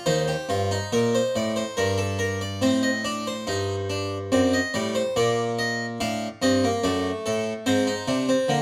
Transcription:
0, 0, Header, 1, 2, 480
1, 0, Start_track
1, 0, Tempo, 851064
1, 36, Time_signature, 3, 2, 24, 8
1, 2436, Tempo, 833333
1, 4908, End_track
2, 0, Start_track
2, 0, Title_t, "Harpsichord"
2, 0, Program_c, 0, 6
2, 34, Note_on_c, 0, 72, 68
2, 35, Note_on_c, 0, 63, 75
2, 38, Note_on_c, 0, 39, 87
2, 151, Note_off_c, 0, 63, 0
2, 157, Note_on_c, 0, 67, 71
2, 186, Note_off_c, 0, 39, 0
2, 273, Note_off_c, 0, 67, 0
2, 276, Note_on_c, 0, 43, 79
2, 280, Note_on_c, 0, 65, 73
2, 395, Note_off_c, 0, 65, 0
2, 402, Note_on_c, 0, 63, 66
2, 425, Note_off_c, 0, 43, 0
2, 501, Note_off_c, 0, 72, 0
2, 522, Note_on_c, 0, 46, 82
2, 522, Note_on_c, 0, 70, 67
2, 636, Note_off_c, 0, 70, 0
2, 647, Note_on_c, 0, 72, 68
2, 670, Note_off_c, 0, 46, 0
2, 759, Note_off_c, 0, 72, 0
2, 764, Note_on_c, 0, 45, 75
2, 766, Note_on_c, 0, 74, 65
2, 878, Note_off_c, 0, 74, 0
2, 881, Note_on_c, 0, 72, 62
2, 911, Note_off_c, 0, 45, 0
2, 983, Note_off_c, 0, 63, 0
2, 995, Note_off_c, 0, 72, 0
2, 998, Note_on_c, 0, 70, 65
2, 1003, Note_on_c, 0, 43, 69
2, 1004, Note_on_c, 0, 62, 60
2, 1114, Note_off_c, 0, 70, 0
2, 1115, Note_on_c, 0, 69, 62
2, 1233, Note_off_c, 0, 69, 0
2, 1234, Note_on_c, 0, 70, 62
2, 1353, Note_off_c, 0, 70, 0
2, 1361, Note_on_c, 0, 74, 60
2, 1467, Note_off_c, 0, 43, 0
2, 1468, Note_off_c, 0, 62, 0
2, 1475, Note_on_c, 0, 45, 60
2, 1477, Note_off_c, 0, 74, 0
2, 1477, Note_on_c, 0, 60, 72
2, 1478, Note_on_c, 0, 72, 57
2, 1595, Note_on_c, 0, 75, 58
2, 1596, Note_off_c, 0, 72, 0
2, 1627, Note_off_c, 0, 60, 0
2, 1715, Note_off_c, 0, 75, 0
2, 1717, Note_on_c, 0, 62, 62
2, 1718, Note_on_c, 0, 74, 55
2, 1836, Note_off_c, 0, 74, 0
2, 1846, Note_on_c, 0, 72, 54
2, 1867, Note_off_c, 0, 62, 0
2, 1943, Note_off_c, 0, 45, 0
2, 1958, Note_on_c, 0, 43, 59
2, 1959, Note_on_c, 0, 63, 74
2, 2107, Note_off_c, 0, 63, 0
2, 2198, Note_on_c, 0, 62, 62
2, 2345, Note_off_c, 0, 62, 0
2, 2421, Note_off_c, 0, 43, 0
2, 2421, Note_off_c, 0, 72, 0
2, 2436, Note_on_c, 0, 60, 70
2, 2437, Note_on_c, 0, 74, 60
2, 2438, Note_on_c, 0, 42, 57
2, 2554, Note_off_c, 0, 74, 0
2, 2559, Note_on_c, 0, 75, 60
2, 2586, Note_off_c, 0, 60, 0
2, 2588, Note_off_c, 0, 42, 0
2, 2675, Note_off_c, 0, 75, 0
2, 2678, Note_on_c, 0, 74, 61
2, 2680, Note_on_c, 0, 55, 61
2, 2682, Note_on_c, 0, 45, 57
2, 2795, Note_off_c, 0, 74, 0
2, 2799, Note_on_c, 0, 72, 59
2, 2829, Note_off_c, 0, 55, 0
2, 2830, Note_off_c, 0, 45, 0
2, 2916, Note_off_c, 0, 72, 0
2, 2922, Note_on_c, 0, 46, 69
2, 2923, Note_on_c, 0, 74, 75
2, 2924, Note_on_c, 0, 58, 69
2, 3071, Note_off_c, 0, 74, 0
2, 3166, Note_on_c, 0, 75, 76
2, 3314, Note_off_c, 0, 75, 0
2, 3390, Note_off_c, 0, 46, 0
2, 3391, Note_off_c, 0, 58, 0
2, 3407, Note_on_c, 0, 45, 67
2, 3407, Note_on_c, 0, 62, 75
2, 3407, Note_on_c, 0, 77, 87
2, 3555, Note_off_c, 0, 45, 0
2, 3555, Note_off_c, 0, 62, 0
2, 3555, Note_off_c, 0, 77, 0
2, 3644, Note_on_c, 0, 43, 64
2, 3647, Note_on_c, 0, 75, 80
2, 3651, Note_on_c, 0, 60, 69
2, 3764, Note_off_c, 0, 60, 0
2, 3774, Note_on_c, 0, 58, 67
2, 3793, Note_off_c, 0, 43, 0
2, 3795, Note_off_c, 0, 75, 0
2, 3885, Note_off_c, 0, 58, 0
2, 3885, Note_on_c, 0, 57, 68
2, 3886, Note_on_c, 0, 42, 62
2, 3886, Note_on_c, 0, 74, 74
2, 4033, Note_off_c, 0, 42, 0
2, 4034, Note_off_c, 0, 74, 0
2, 4129, Note_on_c, 0, 69, 78
2, 4135, Note_on_c, 0, 45, 61
2, 4275, Note_off_c, 0, 69, 0
2, 4279, Note_off_c, 0, 45, 0
2, 4348, Note_off_c, 0, 57, 0
2, 4362, Note_on_c, 0, 60, 76
2, 4362, Note_on_c, 0, 72, 78
2, 4365, Note_on_c, 0, 44, 87
2, 4476, Note_off_c, 0, 60, 0
2, 4482, Note_on_c, 0, 63, 65
2, 4511, Note_off_c, 0, 44, 0
2, 4596, Note_off_c, 0, 63, 0
2, 4600, Note_on_c, 0, 48, 73
2, 4600, Note_on_c, 0, 62, 64
2, 4714, Note_off_c, 0, 62, 0
2, 4722, Note_on_c, 0, 60, 69
2, 4748, Note_off_c, 0, 48, 0
2, 4835, Note_on_c, 0, 50, 83
2, 4836, Note_off_c, 0, 60, 0
2, 4841, Note_on_c, 0, 58, 65
2, 4908, Note_off_c, 0, 50, 0
2, 4908, Note_off_c, 0, 58, 0
2, 4908, Note_off_c, 0, 72, 0
2, 4908, End_track
0, 0, End_of_file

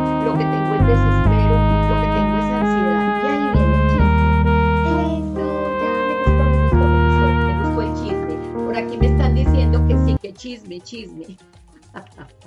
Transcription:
0, 0, Header, 1, 4, 480
1, 0, Start_track
1, 0, Key_signature, -3, "major"
1, 0, Tempo, 911854
1, 660, Time_signature, 6, 3, 24, 8
1, 5352, End_track
2, 0, Start_track
2, 0, Title_t, "Flugelhorn"
2, 0, Program_c, 0, 56
2, 0, Note_on_c, 0, 63, 66
2, 188, Note_on_c, 0, 67, 72
2, 196, Note_off_c, 0, 63, 0
2, 434, Note_on_c, 0, 65, 74
2, 442, Note_off_c, 0, 67, 0
2, 669, Note_on_c, 0, 63, 87
2, 677, Note_off_c, 0, 65, 0
2, 1379, Note_on_c, 0, 68, 81
2, 1387, Note_off_c, 0, 63, 0
2, 1865, Note_on_c, 0, 72, 83
2, 1873, Note_off_c, 0, 68, 0
2, 2099, Note_on_c, 0, 70, 91
2, 2107, Note_off_c, 0, 72, 0
2, 2338, Note_off_c, 0, 70, 0
2, 2341, Note_on_c, 0, 70, 83
2, 2658, Note_off_c, 0, 70, 0
2, 2820, Note_on_c, 0, 72, 82
2, 3546, Note_on_c, 0, 70, 85
2, 3554, Note_off_c, 0, 72, 0
2, 4264, Note_off_c, 0, 70, 0
2, 5352, End_track
3, 0, Start_track
3, 0, Title_t, "Grand piano"
3, 0, Program_c, 1, 0
3, 0, Control_c, 1, 64, 127
3, 0, Note_on_c, 1, 51, 45
3, 0, Note_on_c, 1, 60, 48
3, 168, Note_off_c, 1, 51, 0
3, 176, Note_on_c, 1, 51, 47
3, 408, Note_off_c, 1, 60, 0
3, 416, Note_on_c, 1, 60, 51
3, 644, Note_off_c, 1, 51, 0
3, 651, Note_off_c, 1, 60, 0
3, 660, Note_on_c, 1, 56, 53
3, 668, Control_c, 1, 64, 0
3, 760, Control_c, 1, 64, 127
3, 891, Note_off_c, 1, 56, 0
3, 899, Note_on_c, 1, 56, 46
3, 1131, Note_off_c, 1, 56, 0
3, 1139, Note_on_c, 1, 56, 46
3, 1369, Note_off_c, 1, 56, 0
3, 1377, Note_on_c, 1, 56, 48
3, 1611, Note_off_c, 1, 56, 0
3, 1619, Note_on_c, 1, 56, 45
3, 1857, Note_off_c, 1, 56, 0
3, 1865, Note_on_c, 1, 56, 51
3, 2096, Note_off_c, 1, 56, 0
3, 2104, Note_on_c, 1, 55, 55
3, 2108, Control_c, 1, 64, 0
3, 2184, Control_c, 1, 64, 127
3, 2340, Note_on_c, 1, 58, 42
3, 2579, Note_on_c, 1, 63, 43
3, 2822, Note_on_c, 1, 67, 45
3, 3050, Note_off_c, 1, 58, 0
3, 3058, Note_on_c, 1, 58, 43
3, 3289, Note_off_c, 1, 67, 0
3, 3297, Note_on_c, 1, 67, 48
3, 3519, Note_off_c, 1, 63, 0
3, 3522, Note_off_c, 1, 55, 0
3, 3536, Note_on_c, 1, 46, 58
3, 3771, Note_off_c, 1, 58, 0
3, 3779, Note_on_c, 1, 58, 47
3, 4020, Note_on_c, 1, 63, 47
3, 4238, Note_off_c, 1, 67, 0
3, 4259, Note_on_c, 1, 67, 54
3, 4492, Note_off_c, 1, 58, 0
3, 4500, Note_on_c, 1, 58, 49
3, 4732, Note_off_c, 1, 67, 0
3, 4740, Note_on_c, 1, 67, 51
3, 4957, Note_off_c, 1, 46, 0
3, 4959, Note_off_c, 1, 63, 0
3, 4966, Note_off_c, 1, 58, 0
3, 4974, Note_off_c, 1, 67, 0
3, 4979, Note_on_c, 1, 51, 56
3, 4989, Control_c, 1, 64, 0
3, 5094, Control_c, 1, 64, 127
3, 5222, Note_on_c, 1, 60, 49
3, 5352, Note_off_c, 1, 51, 0
3, 5352, Note_off_c, 1, 60, 0
3, 5352, End_track
4, 0, Start_track
4, 0, Title_t, "Fingered electric bass"
4, 0, Program_c, 2, 33
4, 0, Note_on_c, 2, 39, 93
4, 402, Note_off_c, 2, 39, 0
4, 421, Note_on_c, 2, 31, 70
4, 646, Note_off_c, 2, 31, 0
4, 659, Note_on_c, 2, 32, 86
4, 1839, Note_off_c, 2, 32, 0
4, 1866, Note_on_c, 2, 38, 71
4, 2089, Note_off_c, 2, 38, 0
4, 2102, Note_on_c, 2, 39, 82
4, 3281, Note_off_c, 2, 39, 0
4, 3301, Note_on_c, 2, 38, 73
4, 3527, Note_off_c, 2, 38, 0
4, 3541, Note_on_c, 2, 39, 82
4, 4720, Note_off_c, 2, 39, 0
4, 4744, Note_on_c, 2, 38, 75
4, 4968, Note_off_c, 2, 38, 0
4, 4986, Note_on_c, 2, 39, 89
4, 5352, Note_off_c, 2, 39, 0
4, 5352, End_track
0, 0, End_of_file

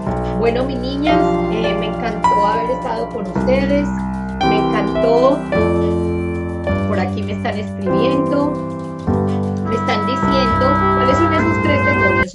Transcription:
0, 0, Header, 1, 3, 480
1, 0, Start_track
1, 0, Key_signature, 0, "major"
1, 0, Tempo, 1025641
1, 27, Time_signature, 3, 2, 24, 8
1, 507, Tempo, 1181102
1, 987, Tempo, 1083032
1, 1947, Tempo, 1125704
1, 2427, Tempo, 1142857
1, 2907, Tempo, 1190476
1, 3867, Tempo, 1160542
1, 4827, Tempo, 1063830
1, 5201, End_track
2, 0, Start_track
2, 0, Title_t, "Oboe"
2, 0, Program_c, 0, 68
2, 4104, Note_on_c, 0, 64, 60
2, 4824, Note_on_c, 0, 72, 76
2, 4831, Note_off_c, 0, 64, 0
2, 5201, Note_off_c, 0, 72, 0
2, 5201, End_track
3, 0, Start_track
3, 0, Title_t, "Grand piano"
3, 0, Program_c, 1, 0
3, 0, Control_c, 1, 64, 127
3, 30, Note_on_c, 1, 35, 47
3, 36, Control_c, 1, 64, 0
3, 102, Control_c, 1, 64, 127
3, 494, Note_off_c, 1, 35, 0
3, 499, Note_on_c, 1, 77, 79
3, 510, Note_on_c, 1, 53, 38
3, 511, Note_on_c, 1, 62, 38
3, 512, Note_on_c, 1, 67, 39
3, 733, Note_on_c, 1, 74, 59
3, 738, Note_off_c, 1, 77, 0
3, 978, Note_on_c, 1, 83, 82
3, 983, Note_off_c, 1, 74, 0
3, 1454, Note_off_c, 1, 53, 0
3, 1454, Note_off_c, 1, 62, 0
3, 1455, Note_off_c, 1, 67, 0
3, 1465, Note_off_c, 1, 83, 0
3, 1470, Note_on_c, 1, 36, 44
3, 1479, Control_c, 1, 64, 0
3, 1564, Control_c, 1, 64, 127
3, 1933, Note_off_c, 1, 36, 0
3, 1937, Note_on_c, 1, 79, 77
3, 1946, Note_on_c, 1, 52, 35
3, 1948, Note_on_c, 1, 60, 37
3, 1948, Note_on_c, 1, 67, 38
3, 2170, Note_on_c, 1, 76, 60
3, 2181, Note_off_c, 1, 79, 0
3, 2409, Note_off_c, 1, 52, 0
3, 2410, Note_off_c, 1, 60, 0
3, 2411, Note_off_c, 1, 67, 0
3, 2413, Note_on_c, 1, 74, 65
3, 2419, Note_off_c, 1, 76, 0
3, 2422, Note_on_c, 1, 53, 32
3, 2425, Note_on_c, 1, 41, 38
3, 2427, Note_on_c, 1, 57, 32
3, 2428, Note_on_c, 1, 69, 30
3, 2434, Control_c, 1, 64, 0
3, 2525, Control_c, 1, 64, 127
3, 2888, Note_off_c, 1, 53, 0
3, 2888, Note_off_c, 1, 74, 0
3, 2890, Note_off_c, 1, 57, 0
3, 2890, Note_off_c, 1, 69, 0
3, 2891, Note_off_c, 1, 41, 0
3, 2894, Note_on_c, 1, 74, 55
3, 2904, Note_on_c, 1, 43, 37
3, 2914, Control_c, 1, 64, 0
3, 2998, Control_c, 1, 64, 127
3, 3376, Note_off_c, 1, 43, 0
3, 3377, Note_on_c, 1, 72, 45
3, 3385, Note_off_c, 1, 74, 0
3, 3388, Note_on_c, 1, 52, 30
3, 3390, Note_on_c, 1, 60, 27
3, 3390, Note_on_c, 1, 67, 32
3, 3848, Note_off_c, 1, 52, 0
3, 3849, Note_off_c, 1, 60, 0
3, 3849, Note_off_c, 1, 67, 0
3, 3859, Note_off_c, 1, 72, 0
3, 3863, Note_on_c, 1, 50, 29
3, 3864, Note_on_c, 1, 43, 36
3, 3866, Note_on_c, 1, 59, 29
3, 3866, Note_on_c, 1, 67, 27
3, 3875, Control_c, 1, 64, 0
3, 3939, Control_c, 1, 64, 127
3, 4323, Note_off_c, 1, 50, 0
3, 4324, Note_off_c, 1, 59, 0
3, 4324, Note_off_c, 1, 67, 0
3, 4325, Note_off_c, 1, 43, 0
3, 4341, Note_on_c, 1, 36, 44
3, 4349, Control_c, 1, 64, 0
3, 4430, Control_c, 1, 64, 127
3, 4458, Note_on_c, 1, 43, 35
3, 4581, Note_on_c, 1, 67, 39
3, 4657, Note_off_c, 1, 43, 0
3, 4705, Note_on_c, 1, 43, 35
3, 4778, Note_off_c, 1, 67, 0
3, 4823, Note_on_c, 1, 45, 33
3, 4901, Note_off_c, 1, 43, 0
3, 4949, Note_off_c, 1, 45, 0
3, 4951, Note_on_c, 1, 43, 31
3, 5070, Note_on_c, 1, 67, 32
3, 5140, Note_off_c, 1, 43, 0
3, 5187, Note_on_c, 1, 43, 33
3, 5201, Note_off_c, 1, 36, 0
3, 5201, Note_off_c, 1, 43, 0
3, 5201, Note_off_c, 1, 67, 0
3, 5201, End_track
0, 0, End_of_file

